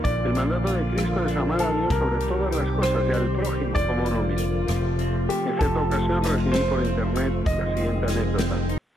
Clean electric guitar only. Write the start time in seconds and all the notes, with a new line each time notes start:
Already playing: A#3 D#4 F4
0.05 A#2
0.36 A#3
0.66 F4
0.97 F3
1.28 D4
1.60 A#3
1.91 C3
2.21 G3
2.52 G4
2.83 D#3
3.14 C4
3.45 G3
3.75 F3
4.06 A#3
4.37 F4
4.67 F3
4.99 C4
5.30 A3
5.60 F3
5.92 A3
6.22 D#4
6.38 F4
6.53 A3
6.84 C4
7.15 A3
7.46 F3
7.77 C4
8.07 G#4
8.38 C4
8.69 D#4